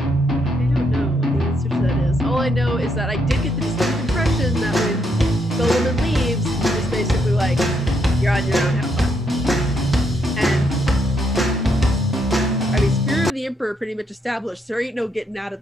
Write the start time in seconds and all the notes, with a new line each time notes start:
0.00 E1 E2 C#3
0.30 E1 E2 C#3
0.46 E2 B2
0.63 B1
0.76 E2 B2
0.87 E1
0.94 E2 C#3
1.23 E2 C#3
1.34 E2
1.40 E2 B2
1.71 E2 B2
1.81 B1
1.89 E2 C#3
2.20 E1 E2 C#3
2.37 E2 B2
2.52 E1
2.67 D2 E2 B2
2.83 E2 C#3
3.14 G1 E2 C#3
3.31 A1 A2 E3, kick, open hi-hat
3.61 A2 E3, open hi-hat
3.78 A1 A2 F#3, snare, open hi-hat
4.08 A1 A2 F#3, kick, open hi-hat
4.25 A2 E3, kick, open hi-hat
4.41 E2
4.55 A2 E3, open hi-hat
4.65 A1
4.72 A2 F#3, snare, open hi-hat
5.03 A2 F#3, open hi-hat
5.12 A2
5.20 A2 E3, kick, open hi-hat
5.50 A2 E3, open hi-hat
5.60 E2, snare
5.67 A2 F#3, snare, open hi-hat
5.98 A1 A2 F#3, kick, open hi-hat
6.15 A2 E3, kick, open hi-hat
6.30 A1
6.45 F#1 A2 E3, open hi-hat
6.61 A2 F#3, snare, open hi-hat
6.92 A1 A2 F#3, open hi-hat
7.09 E1 E2 B2, kick, open hi-hat
7.40 E2 B2, open hi-hat
7.57 E1 E2 C#3, snare, open hi-hat
7.87 E1 E2 C#3, kick, open hi-hat
8.04 E2 B2, kick, open hi-hat
8.20 B1
8.34 E2 B2, open hi-hat
8.44 E1
8.51 E2 C#3, snare, open hi-hat
8.81 E2 C#3, open hi-hat
8.91 E2
8.98 E2 B2, kick, open hi-hat
9.28 E2 B2, open hi-hat
9.38 B1
9.45 E2 C#3, snare, open hi-hat
9.76 E1 E2 C#3, open hi-hat
9.93 E2 B2, kick, open hi-hat
10.08 E1
10.24 D2 E2 B2, open hi-hat
10.40 E2 C#3, snare, open hi-hat
10.71 D2 E2 C#3, open hi-hat
10.87 C2 C3 G3, kick, open hi-hat
11.18 C3 G3, open hi-hat
11.35 C2 C3 A3, snare, open hi-hat
11.65 C2 C3 A3, kick, open hi-hat
11.82 C3 G3, kick, open hi-hat
11.98 G2
12.13 C3 G3, open hi-hat
12.22 C2
12.31 C3 A3, snare, open hi-hat
12.61 C3 A3, open hi-hat
12.69 C3
12.77 C3 G3, kick, open hi-hat
13.08 C3 G3, open hi-hat
13.16 G2
13.24 C3 A3, snare, open hi-hat